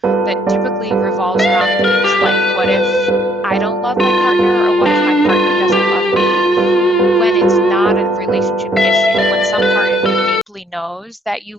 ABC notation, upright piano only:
X:1
M:12/8
L:1/8
Q:3/8=46
K:Gmix
V:1 name="Upright piano"
[G,FAB] [G,FAd] [G,FAB] [G,FAB] [G,FAB] [G,FAd] [G,FAB] [G,FAB] [G,FAd] [G,FAB] [G,FAB] [G,FAB] | [G,FAB] [G,FAB] [G,FAB] [G,FAB] [G,FAB] [G,FAB] [G,FAB] [G,FAB] [G,FAB] [G,FAB] [G,FAB] [G,FAB] |]